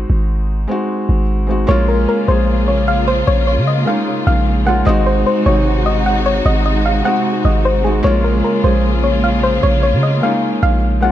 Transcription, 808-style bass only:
0.10 0.67 G#1 loud
1.09 1.66 G#1 loud
1.69 2.07 A#1 loud
2.28 3.24 A#1 loud
3.28 3.59 A#1 loud
3.57 3.86 C#3 loud
4.27 4.84 A#1 loud
4.87 5.25 G#1 loud
5.46 6.42 G#1 loud
6.46 7.03 G#1 loud
7.45 8.02 G#1 loud
8.04 8.43 A#1 loud
8.64 9.59 A#1 loud
9.63 9.95 A#1 loud
9.93 10.22 C#3 loud
10.63 11.11 A#1 loud

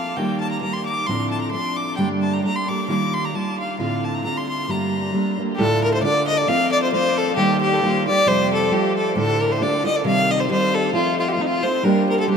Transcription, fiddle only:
0.00 0.18 F5 medium
0.17 0.40 G5 medium
0.41 0.51 A5 medium
0.51 0.61 A#5 medium
0.61 0.75 A#5 medium
0.73 0.85 C6 medium
0.86 1.08 D6 medium
1.06 1.31 C6 medium
1.31 1.41 A5 medium
1.41 1.51 A#5 medium
1.52 1.78 C6 medium
1.76 1.96 D6 medium
1.96 2.08 G5 medium
2.22 2.35 A5 medium
2.34 2.43 A#5 medium
2.44 2.58 A#5 medium
2.56 2.70 C6 medium
2.69 2.88 D6 medium
2.89 3.16 D6 medium
3.14 3.26 C6 medium
3.25 3.36 A#5 medium
3.35 3.59 A5 medium
3.60 3.78 F5 medium
3.79 4.06 F5 medium
4.04 4.16 A5 medium
4.15 4.24 A#5 medium
4.25 4.39 A#5 medium
4.37 4.49 C6 medium
4.50 4.72 C6 medium
4.70 5.39 A#5 medium
5.55 5.61 G4 medium
5.59 5.83 A4 loud
5.84 5.93 A#4 medium
5.94 6.02 C5 medium
6.03 6.26 D5 loud
6.28 6.39 D#5 loud
6.38 6.49 D5 medium
6.48 6.72 F5 loud
6.72 6.82 D5 loud
6.83 6.92 C5 medium
6.93 7.19 C5 loud
7.17 7.36 A4 loud
7.36 7.59 G4 loud
7.61 7.74 G4 loud
7.73 7.88 G4 medium
7.73 7.77 A4 medium
7.87 7.92 F4 medium
7.87 8.06 G4 medium
8.08 8.29 D5 loud
8.28 8.52 C5 loud
8.53 8.74 A4 medium
8.73 8.96 G4 medium
8.97 9.15 A4 medium
9.17 9.43 A4 loud
9.42 9.53 A#4 medium
9.52 9.64 C5 medium
9.63 9.86 D5 loud
9.87 9.97 D#5 loud
9.96 10.05 D5 medium
10.06 10.32 F5 loud
10.31 10.42 D#5 medium
10.40 10.50 C5 medium
10.51 10.76 C5 loud
10.75 10.94 A4 loud
10.94 11.17 F4 loud
11.20 11.30 F4 medium
11.29 11.34 G4 medium
11.33 11.43 F4 medium
11.42 11.49 D#4 medium
11.47 11.65 F4 loud
11.63 11.86 C5 medium
11.84 12.08 A#4 medium
12.09 12.18 A#4 medium
12.20 12.28 A4 medium
12.30 12.37 G4 medium

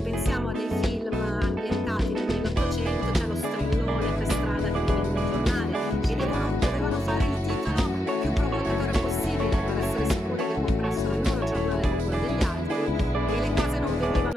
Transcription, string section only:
2.57 6.88 D3 medium
2.57 6.88 G#3 medium
2.57 4.86 E4 medium
4.89 11.80 F#4 medium
6.92 11.80 E3 medium
6.92 11.80 A3 medium
11.83 14.33 D3 medium
11.83 14.33 G#3 medium
11.83 14.13 E4 loud
14.15 14.33 D4 medium

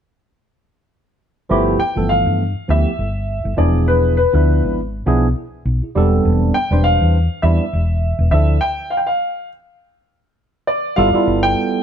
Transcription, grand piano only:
1.80 2.11 G5 medium
2.09 2.71 F5 medium
2.70 3.61 E5 medium
3.58 3.89 D5 medium
3.88 4.16 B4 medium
4.17 4.73 B4 medium
6.54 6.85 G5 medium
6.84 7.45 F5 medium
7.42 8.30 E5 medium
8.31 8.59 E5 medium
8.61 8.92 G5 medium
8.90 8.98 F5 medium
8.97 9.06 G5 medium
9.07 9.47 F5 medium
10.67 10.98 D5 medium
10.96 11.44 F5 medium
11.43 11.82 G5 medium

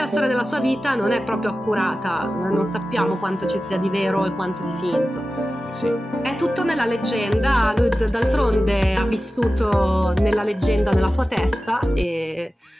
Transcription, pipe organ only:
0.00 2.48 G3 medium
0.12 2.50 C3 medium
0.12 4.88 A3 medium
0.12 4.88 E4 medium
2.52 4.90 D3 medium
2.52 7.28 F3 medium
4.92 7.30 C3 medium
4.92 7.30 A#3 medium
4.92 7.30 D4 medium

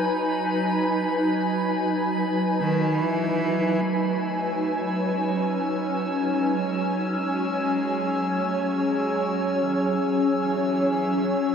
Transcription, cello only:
2.61 3.03 D#3 medium
3.01 3.83 E3 medium
3.81 5.08 A3 loud
5.06 5.49 G#3 medium
5.48 6.33 F#3 medium
6.31 6.95 G#3 medium
6.94 7.17 F#3 medium
7.15 8.36 G#3 medium
8.35 8.78 A3 medium
8.76 9.63 G#3 medium
9.61 9.67 E3 medium
9.66 9.75 D#3 medium
9.73 10.21 E3 medium
10.42 11.26 E3 medium
11.24 11.54 F#3 medium

